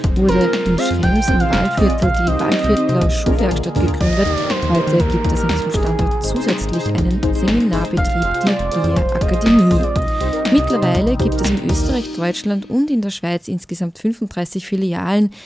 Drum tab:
CC |----------------|----------------|----------------|----------------|
HH |xxxxxxxxxxxxxxox|xxxxxxxxxxxxxxox|xxxxxxxxxxxxxxox|xxxxxxxxxxxxxxox|
SD |----o-------o---|----o-----------|----o-------o---|----o-------o---|
T1 |----------------|------------o---|----------------|----------------|
T2 |----------------|--------------o-|----------------|----------------|
FT |----------------|---------------o|----------------|----------------|
BD |o-------o-o---o-|o-------o-o-----|o-------o-o---o-|o-------o-o-----|

CC |----------------|--------------x-|----------------|
HH |xxxxxxxxxxxxxxox|xxxxxxxxxxxxxx--|----------------|
SD |----o-------o---|----o-------o---|----------------|
T1 |----------------|----------------|----------------|
T2 |----------------|----------------|----------------|
FT |----------------|----------------|----------------|
BD |o-------o-o---o-|o-------o-o---o-|----------------|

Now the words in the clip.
wurde in Schrems im Waldviertel die Waldviertler Schuhwerkstatt gegründet. Heute gibt es an diesem Standort zu zusätzlich einen Seminarbetrieb, die GEA Akademie. Mittlerweile gibt es in Österreich, Deutschland und in der Schweiz insgesamt 35 Filialen,